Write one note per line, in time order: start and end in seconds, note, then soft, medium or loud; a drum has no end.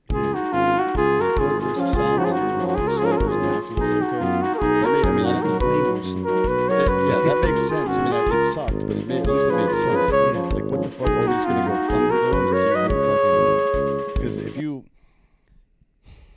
0.10 0.33 C#2 medium
0.10 0.35 F4 medium
0.10 0.36 G#4 medium
0.10 kick medium
0.22 snare soft
0.33 0.54 D#4 medium
0.33 0.55 F#4 medium
0.33 snare soft
0.43 snare soft
0.52 0.76 G#1 medium
0.52 0.78 C#4 medium
0.52 0.81 F4 loud
0.52 snare soft
0.65 snare soft
0.76 0.95 D#4 medium
0.76 0.96 F#4 medium
0.76 snare soft
0.86 snare soft
0.95 1.18 C#2 medium
0.95 1.22 F4 medium
0.95 1.22 G#4 medium
0.95 kick medium
0.95 snare soft
1.19 1.40 F#4 medium
1.19 1.40 A#4 medium
1.19 snare soft
1.28 snare soft
1.37 1.69 G#1 medium
1.37 1.59 F4 medium
1.37 1.59 G#4 medium
1.37 kick medium
1.59 1.78 F4 medium
1.59 1.81 G#4 medium
1.59 snare soft
1.67 snare soft
1.75 1.93 F3 medium
1.75 1.92 C#4 medium
1.75 1.95 C#4 medium
1.75 snare soft
1.80 1.97 F4 medium
1.84 snare soft
1.93 2.18 C#2 medium
1.93 2.20 F4 medium
1.93 2.20 G#4 medium
1.93 kick medium
2.05 snare soft
2.17 2.34 F3 medium
2.17 2.34 C#4 medium
2.17 2.26 D#4 medium
2.17 2.27 F#4 medium
2.25 2.34 F4 medium
2.25 2.33 G#4 medium
2.25 snare soft
2.31 2.67 D#4 medium
2.31 2.66 F#4 medium
2.35 2.60 G#1 medium
2.35 snare soft
2.47 snare soft
2.58 2.76 F3 medium
2.58 2.76 C#4 medium
2.58 snare soft
2.67 2.82 D#4 medium
2.67 2.77 F#4 medium
2.67 snare soft
2.75 3.02 C#2 medium
2.75 2.89 G#4 medium
2.75 kick medium
2.75 snare soft
2.80 2.93 F4 medium
2.88 3.01 F#4 medium
2.88 2.99 A#4 medium
2.97 3.16 F3 medium
2.97 3.08 F4 soft
2.97 3.07 G#4 medium
2.97 snare soft
3.02 3.18 C#4 medium
3.02 3.13 A#4 medium
3.06 3.15 F#4 medium
3.11 3.21 F4 medium
3.11 3.19 G#4 medium
3.11 snare soft
3.18 3.52 G#1 medium
3.18 3.32 F#4 medium
3.18 3.29 A#4 medium
3.18 kick medium
3.28 3.60 F4 medium
3.28 3.59 G#4 medium
3.39 3.56 F3 medium
3.39 3.54 C#4 medium
3.39 snare soft
3.51 snare soft
3.61 snare soft
3.69 snare soft
3.76 4.00 B1 medium
3.76 4.03 G#4 medium
3.76 kick medium
3.80 4.06 D#4 medium
3.90 snare soft
4.02 4.20 F#4 medium
4.02 snare soft
4.06 4.24 D#4 medium
4.18 4.43 F#2 medium
4.18 4.44 B3 medium
4.18 4.44 F4 medium
4.18 snare soft
4.31 snare soft
4.42 4.56 D#4 medium
4.42 4.54 F#4 medium
4.42 snare soft
4.52 4.60 A#4 medium
4.52 snare soft
4.57 4.64 F#4 medium
4.57 4.86 G#4 medium
4.62 4.85 B1 medium
4.62 4.87 D#4 loud
4.62 kick medium
4.62 snare soft
4.84 5.07 F#4 medium
4.84 5.05 A#4 medium
4.84 snare soft
4.94 snare soft
5.03 5.34 F#2 loud
5.03 5.26 D#4 medium
5.03 5.26 G#4 medium
5.03 kick medium
5.25 5.46 D#4 medium
5.25 5.44 F#4 medium
5.25 snare soft
5.35 snare soft
5.41 5.59 F#3 medium
5.41 5.58 D#4 soft
5.41 5.60 F#4 medium
5.41 5.59 A#4 medium
5.41 snare soft
5.52 snare soft
5.60 5.84 B1 medium
5.60 5.93 F#4 medium
5.60 5.93 B4 medium
5.60 kick medium
5.73 snare soft
5.81 5.99 F#3 medium
5.81 6.00 D#4 medium
5.81 snare soft
5.94 snare soft
6.03 6.26 F#2 medium
6.03 snare soft
6.15 snare soft
6.24 6.43 F#3 soft
6.24 6.43 D#4 soft
6.24 6.48 F#4 medium
6.24 6.49 A#4 medium
6.24 snare soft
6.35 snare soft
6.44 6.68 B1 medium
6.44 6.72 F#4 medium
6.44 6.70 B4 medium
6.44 kick medium
6.44 snare soft
6.57 snare soft
6.68 6.84 F#3 medium
6.68 6.84 D#4 soft
6.68 6.90 A#4 medium
6.68 6.89 C#5 medium
6.68 snare soft
6.78 snare soft
6.86 7.17 F#2 medium
6.86 7.48 F#4 medium
6.86 7.47 B4 medium
6.86 kick medium
6.97 snare soft
7.07 7.22 F#3 soft
7.07 7.21 D#4 soft
7.07 snare soft
7.17 snare soft
7.26 snare soft
7.35 snare soft
7.43 7.67 C#2 medium
7.43 7.67 F4 medium
7.43 7.68 A#4 medium
7.43 kick medium
7.55 snare soft
7.68 7.87 F4 medium
7.68 7.89 G#4 medium
7.75 snare soft
7.85 8.08 G#1 medium
7.85 8.13 C#4 medium
7.85 8.13 F#4 medium
7.85 snare soft
7.97 snare soft
8.09 8.28 F4 medium
8.09 8.32 G#4 medium
8.09 snare soft
8.18 snare soft
8.26 8.50 C#2 medium
8.26 8.51 F4 medium
8.26 kick medium
8.26 snare soft
8.31 8.52 A#4 medium
8.50 snare soft
8.59 snare soft
8.68 9.00 G#1 medium
8.68 kick medium
8.89 snare soft
8.98 snare soft
9.07 9.25 F3 medium
9.07 9.24 C#4 medium
9.07 snare soft
9.16 snare soft
9.25 9.48 C#2 medium
9.25 9.51 G#4 medium
9.25 9.52 C#5 medium
9.25 kick medium
9.35 snare soft
9.48 9.67 F3 medium
9.48 9.64 C#4 medium
9.48 9.69 G#4 medium
9.48 9.75 B4 medium
9.48 snare soft
9.58 snare soft
9.67 9.90 G#1 medium
9.67 9.91 F4 medium
9.67 snare soft
9.73 9.97 A#4 loud
9.79 snare soft
9.89 10.07 F3 medium
9.89 10.06 C#4 medium
9.89 10.07 G#4 medium
9.89 snare soft
9.96 10.11 B4 medium
10.00 snare soft
10.08 10.31 C#2 medium
10.08 10.30 G#4 medium
10.08 kick medium
10.08 snare soft
10.12 10.32 C#5 loud
10.32 10.49 F3 medium
10.32 10.48 C#4 medium
10.32 snare soft
10.43 snare soft
10.51 10.82 G#1 medium
10.51 kick medium
10.71 10.86 F3 medium
10.71 10.85 C#4 medium
10.81 snare soft
10.90 snare soft
10.98 11.28 D#4 medium
10.98 snare soft
11.04 11.29 B1 medium
11.04 11.29 G#4 medium
11.04 kick medium
11.20 snare soft
11.27 11.48 D#4 medium
11.27 11.46 F#4 medium
11.27 snare soft
11.40 snare soft
11.45 11.71 F#2 medium
11.45 11.67 B3 medium
11.45 11.71 F4 medium
11.49 snare soft
11.60 snare soft
11.66 11.86 D#4 medium
11.66 11.90 F#4 medium
11.73 snare soft
11.82 snare soft
11.86 12.13 D#4 medium
11.86 12.12 G#4 medium
11.86 snare soft
11.90 12.13 B1 medium
11.90 kick medium
12.11 12.30 F#4 medium
12.11 12.35 A#4 medium
12.11 snare soft
12.24 snare soft
12.30 12.63 F#2 medium
12.30 12.54 F#4 medium
12.30 12.55 B4 medium
12.30 kick medium
12.52 12.72 A#4 medium
12.52 12.77 C#5 medium
12.52 snare soft
12.65 snare soft
12.71 12.89 F#3 medium
12.71 12.89 D#4 medium
12.71 12.87 B4 medium
12.71 snare soft
12.75 12.89 D#5 medium
12.83 snare soft
12.88 13.12 C#2 medium
12.88 14.32 G#4 medium
12.88 14.32 C#5 medium
12.88 kick medium
13.02 snare soft
13.15 snare soft
13.24 snare soft
13.32 13.55 G#1 medium
13.32 snare soft
13.45 snare soft
13.57 snare soft
13.65 snare soft
13.74 13.97 C#2 medium
13.74 kick medium
13.74 snare soft
13.86 snare soft
13.97 snare soft
14.07 snare soft
14.16 14.48 G#1 medium
14.16 kick medium
14.26 snare soft
14.37 snare soft
14.46 snare soft
14.55 14.60 F3 medium
14.55 14.60 C#4 soft
14.55 snare soft